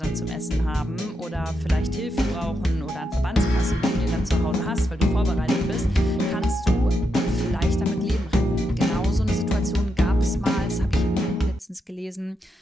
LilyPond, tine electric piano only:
\new Staff \with { instrumentName = "Tine electric piano" } { \time 7/8 \key aes \major \tempo 4 = 127 << { r2. r8 | r2 r8 aes''8 e''8 | r2. r8 | r2 r8 des''8 aes''8 |
r2. r8 | r2. r8 | r2. r8 | } \\ { <f bes ees' aes'>2.~ <f bes ees' aes'>8 | <ges b e' aes'>2.~ <ges b e' aes'>8 | <f bes ees' aes'>8. r16 <f bes ees' aes'>8. r16 <f bes ees' aes'>4 r8 | <f bes ees' g'>8. r16 <f bes ees' g'>8. r16 <f bes ees' g'>4 r8 |
<f bes ees' aes'>8. r16 <f bes ees' aes'>8. r16 <f bes ees' g'>4 r8 | <f bes ees' g'>8. r16 <f bes ees' aes'>8. r16 <f bes ees' aes'>4 r8 | <f bes ees' aes'>8. r16 <f bes ees' aes'>8. r16 <f bes ees' aes'>4 r8 | } >> }